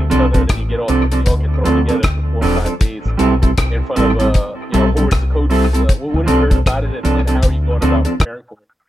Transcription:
Already playing: D2
0.10 C2 F3 C4 D4 A4, closed hi-hat
0.33 F3 C4 D4 A4, kick, closed hi-hat
0.49 A1, kick, cross-stick, closed hi-hat
0.88 C2 F3 C4 D4 A4, closed hi-hat
1.12 F3 C4 D4 A4, closed hi-hat
1.26 D2, kick, closed hi-hat
1.64 D2 F3 C4 D4 A4, closed hi-hat
1.88 F3 C4 D4 A4, closed hi-hat
2.03 D2, kick, cross-stick, closed hi-hat
2.41 E1 F3 C4 D4 A4, open hi-hat
2.65 F3 C4 D4 A4, closed hi-hat
2.81 kick, closed hi-hat
3.05 A1
3.17 B1 G3 C4 E4 A4, closed hi-hat
3.42 G3 C4 E4 A4, kick, closed hi-hat
3.58 C2, kick, cross-stick, closed hi-hat
3.96 A1 G3 C4 E4 A4, closed hi-hat
4.19 G3 C4 E4 A4, closed hi-hat
4.34 kick, closed hi-hat
4.72 B1 G3 C4 E4 A4, closed hi-hat
4.96 G3 C4 E4 A4, closed hi-hat
5.11 C2, kick, cross-stick, closed hi-hat
5.50 G3 C4 E4 A4, open hi-hat
5.73 G3 C4 E4 A4, closed hi-hat
5.89 kick, closed hi-hat
6.14 D2
6.26 C2 F3 C4 D4 A4, closed hi-hat
6.50 F3 C4 D4 A4, kick, closed hi-hat
6.66 A1, kick, cross-stick, closed hi-hat
7.03 C2 F3 C4 D4 A4, closed hi-hat
7.27 F3 C4 D4 A4, closed hi-hat
7.43 D2, kick, closed hi-hat
7.81 D2 F3 C4 D4 A4, closed hi-hat
8.05 F3 C4 D4 A4, closed hi-hat
8.20 D2, kick, cross-stick, closed hi-hat

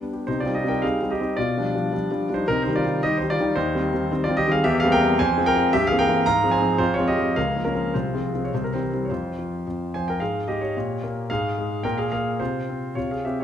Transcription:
Already playing: G3 B3
0.00 D4
0.13 G4
0.27 C3 D#4 C5
0.40 F4 D5
0.46 G3 C4 D#4
0.54 G4 D#5
0.64 G3 C4 D#4
0.68 A#4 G5
0.82 G3 C4 D#4 G#4 F5
1.02 G3 C4 D#4
1.10 G4 D#5
1.20 G3 C4 D#4
1.37 B2 F4 D5
1.57 F3 G3 D4
1.75 F3 G3 D4
1.93 F3 G3 D4
2.11 F3 G3 D4
2.29 F3 G3 D4
2.34 D#4 C5
2.48 C3 D#4 A#4
2.63 D#4 C5
2.68 D#3 G3 D#4
2.76 F4 D5
2.85 D#3 G3 D#4
3.03 D#3 G3 D#4 G4 D#5
3.17 D#4 C5
3.22 D#3 G3 D#4
3.30 F4 D5
3.40 D#3 G3 D#4
3.56 D#2 D#4 C5
3.75 D#3 G3 C4
3.93 D#3 G3 C4
4.11 D#3 G3 C4
4.24 F4 D5
4.29 D#3 G3 C4
4.37 G4 D#5
4.47 D#3 G3 C4
4.51 G#4 F5
4.64 E2 G4 E5
4.80 G#4 F5
4.84 G3 A#3 C4
4.92 A#4 G5
5.02 G3 A#3 C4
5.19 F2 C5 G#5
5.38 F3 G#3 C4
5.46 A#4 G5
5.56 F3 G#3 C4
5.73 G2 G4 E5
5.87 G#4 F5
5.91 E3 A#3 C4
5.99 A#4 G5
6.08 E3 A#3 C4
6.26 G#2 F5 A#5
6.44 F3 G#3 C4
6.51 C5 G#5
6.61 F3 G#3 C4
6.78 F2 F4 C5
6.94 F4 C#5
6.99 F3 G#3 C4
7.08 G4 D#5
7.18 F3 G#3 C4
7.36 C#2 A#4 F5
7.56 F3 A#3
7.65 C#4 A#4
7.75 F3 A#3
7.94 C2 F4 C5
8.14 F3 G#3 C4
8.34 F3 G#3 C4
8.44 C#5
8.54 C2 C5
8.64 A#4
8.74 E3 G3 C4 C5
8.93 E3 G3 C4
9.05 C#5
9.10 F2 F4 C5
9.39 F3
9.67 F2
9.94 F3 C5 G#5
10.08 A#4 G5
10.20 G#2 G#4 F5
10.48 G#3 G4 D#5
10.61 G4 C#5
10.77 A#2
11.03 A#3
11.30 G#2 G#4 F5
11.58 G#3
11.83 A#2 A#4 G5
11.98 G#4 F5
12.12 A#3 G#4 F5
12.40 C3 F4 C5
12.69 C4
12.95 C3 F4 C#5
13.11 G#4 F5
13.25 C4 G4 E5
13.40 C#5

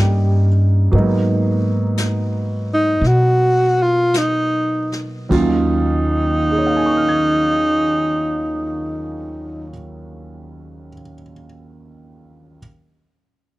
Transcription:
Already playing: G2 G3 A#3 C#4 D#4 G4
0.92 G#2 F#3 A#3 B3, brush sweep
0.96 D#4
1.98 brush sweep, snare, hi-hat pedal
2.74 D#4
3.01 B2, brush sweep, snare
3.07 F#4
3.83 F4
4.14 D#4, brush sweep, snare, hi-hat pedal
4.92 snare
5.29 D#2 D#3 F#3 C#4 F4, kick, ride
5.35 D#4
6.51 G#4
6.58 C#5
6.67 F5
6.76 G#5
6.86 C#6
6.97 F6
7.09 G#6

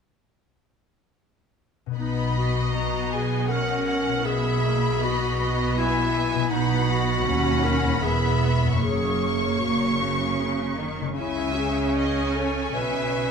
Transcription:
1.86 B2 B3
1.91 D#4 B4
1.96 B1 B2 B3 D#4 D#5 B5
2.37 F#4
2.73 B3 A#5
3.12 G#4 G#5
3.49 C#4 A#4 F#5
3.87 F#5
4.08 B2 B3
4.16 E4
4.21 B4
4.25 B1 B2 B3 G#4 E5 B5
4.62 A#3
5.01 B3 F#4 D#5
5.40 D#5
5.77 E4 E5 G#5
6.14 G#5
6.35 B2
6.40 B3
6.44 D#4
6.49 B1 B2 B3 D#4 B4 B5
6.53 F#5
6.90 F#4
7.25 D#2 C#4 B5
7.64 A#4
7.84 E2
7.89 B3
7.94 E4 B4
8.01 E1 E2 B3 G#4 E5
8.62 F#2
8.67 A#3
8.71 C#4
8.76 F#4 C#5
8.80 F#1 F#2 A#3 G#4 C#6
9.59 A#2 F#4
10.00 C#3
10.79 D#3
11.01 C#3
11.05 G#3
11.10 C#4
11.14 C#4 E4
11.18 C#2 C#3 E4 E5 G#5
11.57 G#4
11.97 D#5 G#5
12.36 A4 C#5
12.74 B1 B2 B4 E5

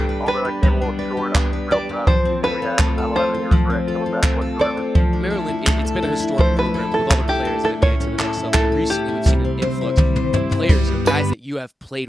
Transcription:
Already playing: G3 B3 D4 G4 A4
0.09 B4
0.26 D4 B4
0.45 G4
0.63 G3 B3, kick
0.82 D4
0.99 D4 B4
1.17 G4
1.35 B3 D4, kick, clap
1.53 B4
1.71 D4 G4 D5
1.89 G4
2.07 F3 C5, kick
2.25 C4
2.43 F4 A4 B4
2.62 F4
2.79 A3 A4, kick, clap
2.98 A4
3.15 C4 F4 C5
3.34 F4
3.51 F3 C4, kick
3.70 C4
3.88 F4 A4
4.06 F4
4.23 A3 C4, kick, clap
4.41 A4
4.59 C4 A4 D5
4.77 F4
4.95 F3, kick
5.13 D4
5.30 E4 A4
5.48 E4
5.66 A3 A4, kick, clap
5.85 A4
6.02 D4 E4
6.20 E4
6.38 F3 A3 C5, kick
6.56 D4 B4
6.74 E4 A4
6.91 E4 A4
7.10 A3, kick, clap
7.28 G4 A4
7.45 D4 A4
7.63 E4 A4
7.82 A2 C#4 C#5, kick
8.00 C#4
8.18 E4 A4, clap
8.37 E4
8.54 A3 A4, kick, clap
8.72 A4
8.90 C#4 E4 G4
9.08 E4
9.26 C3 G3, kick, snare
9.45 C4
9.62 C4 C5, high tom
9.81 E4
9.97 G3, kick, mid tom
10.16 C5, mid tom
10.33 C4 E4, floor tom
10.51 E4, floor tom
10.69 G2 D3 G3 B3, kick, crash
10.87 B3
11.05 D4 G4 B4, tambourine
11.23 B3

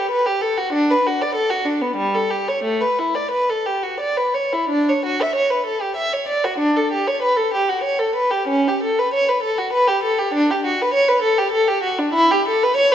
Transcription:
Already playing: G4
0.11 B4
0.26 G4
0.41 A4
0.57 F#4
0.73 D4
0.90 B4
1.07 F#4
1.22 D5
1.35 A4
1.50 F#4
1.65 D4
1.82 B3
1.96 G3
2.15 A4
2.30 G4
2.48 C#5
2.64 A3
2.81 B4
2.99 E4
3.15 D5
3.31 B4
3.50 A4
3.66 G4
3.83 F#4
4.00 D5
4.17 B4
4.34 C#5
4.53 E4
4.69 D4
4.89 C#5
5.06 F#4
5.22 E5
5.36 C#5
5.50 B4
5.66 A4
5.82 G4
5.96 E5
6.13 C#5
6.28 D5
6.44 F#4
6.59 D4
6.77 A4
6.92 G4
7.07 C#5
7.22 B4
7.37 A4
7.54 G4
7.69 F#4
7.84 C#5
7.99 A4
8.15 B4
8.31 G4
8.48 C#4
8.68 G4
8.83 A4
8.99 B4
9.14 C#5
9.29 B4
9.43 A4
9.58 F#4
9.73 B4
9.88 G4
10.03 A4
10.18 G4
10.34 D4
10.50 G4
10.65 F#4
10.82 B4
10.94 C#5
11.08 B4
11.22 A4
11.38 G4
11.51 A4
11.67 G4
11.83 F#4
11.99 D4
12.14 E4
12.31 G4
12.48 A4
12.63 B4
12.76 C#5

